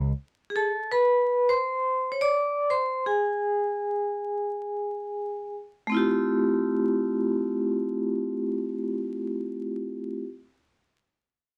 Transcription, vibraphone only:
0.50 0.55 G#4 medium
0.56 0.92 A4 medium
0.56 0.89 A5 medium
0.91 1.51 B4 medium
0.91 1.46 B5 medium
1.49 2.14 C5 medium
1.49 2.08 C6 medium
2.12 2.20 C#5 medium
2.21 2.72 D5 medium
2.21 2.67 D6 medium
2.70 3.03 C5 medium
2.70 3.03 C6 medium
3.06 5.52 G#4 medium
3.06 5.52 G#5 medium
5.87 10.21 A3 medium
5.87 10.22 C4 medium
5.92 10.23 E4 medium
5.92 10.25 F4 medium
5.97 10.26 G4 medium

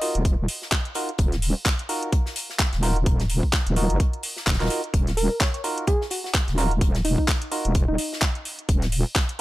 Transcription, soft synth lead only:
0.00 0.15 D#5 medium
5.17 5.39 A#4 medium
5.41 5.49 C#5 medium
5.54 5.60 C#5 medium
5.87 6.03 G#4 medium
6.11 6.19 F#4 medium
6.24 6.31 F#4 medium
7.05 7.13 D#4 medium
7.18 7.24 D#4 medium
7.88 8.22 D#4 medium

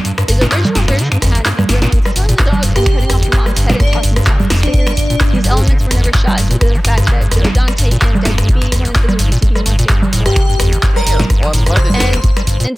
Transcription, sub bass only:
0.28 0.45 G1 loud
0.75 0.92 F1 medium
1.22 1.38 G1 loud
1.69 1.85 G1 medium
2.16 2.32 G1 loud
2.63 2.79 F1 medium
3.10 3.26 G1 loud
3.56 3.73 G1 medium
4.03 4.20 G1 loud
4.50 4.67 F1 medium
4.97 5.13 G1 loud
5.44 5.60 G1 medium
5.91 6.07 G1 loud
6.38 6.54 F1 medium
6.85 7.01 G1 loud
7.31 7.48 G1 medium
7.78 7.95 G1 loud
8.25 8.42 F1 medium
8.72 8.89 G1 medium
9.19 9.35 G1 medium
9.66 9.82 G1 loud
10.13 10.29 F1 medium
10.60 10.76 G1 loud
11.07 11.23 G1 medium
11.53 11.70 G1 loud
12.00 12.17 F1 medium
12.47 12.64 G1 loud

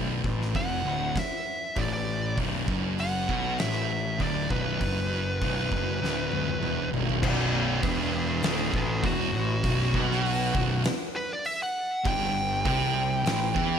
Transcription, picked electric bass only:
0.00 0.21 B0 medium
0.25 0.53 A1 medium
0.55 0.83 F1 medium
0.84 1.13 D1 medium
1.76 2.33 A1 medium
2.38 2.66 B0 loud
2.68 3.25 F#1 loud
3.29 3.57 B1 medium
3.60 4.16 A1 medium
4.20 4.48 D1 medium
4.50 4.78 B0 medium
4.81 5.37 F#1 loud
5.42 5.70 B0 loud
5.72 6.00 F#1 medium
6.01 6.58 D1 medium
6.61 6.90 E1 medium
6.91 7.20 B0 medium
7.23 7.79 B0 loud
7.83 8.39 E1 loud
8.43 8.71 D1 medium
8.74 9.02 A1 loud
9.04 9.32 E1 loud
9.35 9.63 A1 medium
9.64 9.92 B0 loud
9.95 10.51 B1 loud
10.56 10.83 B0 loud
12.06 12.62 G1 loud
12.66 13.22 C2 medium
13.24 13.53 A1 loud
13.56 13.79 E2 loud

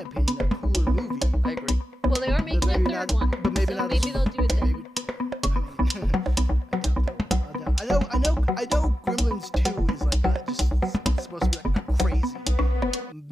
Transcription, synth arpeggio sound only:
0.28 0.32 B3 loud
0.51 0.55 B3 medium
0.87 0.90 B3 loud
1.10 1.14 B3 medium
1.45 1.49 B3 loud
1.68 1.72 B3 medium
2.04 2.07 B3 loud
2.27 2.31 B3 medium
2.62 2.66 B3 loud
2.85 2.89 B3 medium
3.21 3.25 B3 loud
3.45 3.48 B3 medium
3.79 3.83 B3 loud
4.03 4.07 B3 medium
4.38 4.42 B3 loud
4.62 4.65 B3 medium
4.97 5.00 B3 medium
5.20 5.26 B3 medium
5.43 5.47 C#4 medium
5.56 5.59 B3 medium
5.79 5.83 B3 medium
6.14 6.19 F#3 loud
6.37 6.41 B3 medium
6.73 6.78 F#3 loud
6.96 7.00 B3 medium
7.31 7.37 F#3 loud
7.54 7.58 B3 medium
7.90 7.95 F#3 medium
8.13 8.17 B3 medium
8.48 8.54 F#3 loud
8.72 8.75 B3 medium
9.07 9.12 F#3 loud
9.31 9.34 B3 medium
9.65 9.71 F#3 loud
9.89 9.93 B3 medium
10.24 10.30 F#3 loud
10.48 10.51 B3 medium
10.83 10.88 F#3 loud
11.06 11.10 B3 medium
11.42 11.47 F#3 loud
11.65 11.68 B3 medium
12.00 12.05 F#3 loud
12.23 12.27 B3 medium
12.59 12.61 C#4 medium
12.82 12.84 B3 medium

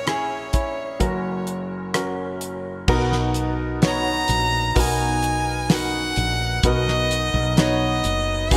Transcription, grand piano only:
0.00 0.97 A#1 medium
0.00 0.97 A#2 medium
0.00 0.06 C#4 medium
0.00 0.07 E4 medium
0.00 1.00 A#4 medium
0.06 0.51 C#4 medium
0.06 0.51 E4 medium
0.06 0.52 G#4 medium
0.53 0.98 C#4 medium
0.53 0.98 E4 medium
0.53 0.99 C#5 medium
0.99 2.84 F#1 medium
0.99 2.84 F#2 medium
0.99 1.89 C#4 medium
0.99 1.90 F#4 medium
0.99 1.90 A#4 medium
1.94 2.83 C#4 medium
1.94 2.84 F#4 medium
1.94 2.84 A#4 medium
2.88 4.25 B2 medium
2.88 3.77 B3 medium
2.88 3.78 D#4 medium
2.88 3.78 F#4 medium
2.88 3.78 A#4 loud
3.82 4.71 B3 medium
3.82 4.71 D#4 medium
3.82 4.72 F#4 medium
3.82 4.72 C#5 medium
4.75 5.65 B3 medium
4.75 5.65 D#4 medium
4.75 5.65 F#4 medium
4.75 5.65 A#4 medium
5.69 6.59 B3 medium
5.69 6.59 D#4 soft
5.69 6.59 F#4 medium
5.69 6.59 A#4 medium
6.64 8.01 B2 medium
6.64 7.53 B3 medium
6.64 7.53 D#4 medium
6.64 7.53 F#4 medium
6.64 7.54 A#4 medium
7.57 8.46 B3 medium
7.57 8.47 D#4 medium
7.57 8.47 F#4 medium
7.57 8.47 C#5 medium
8.51 8.57 B3 medium
8.51 8.57 D#4 medium
8.51 8.57 F#4 medium
8.51 8.57 G#4 medium

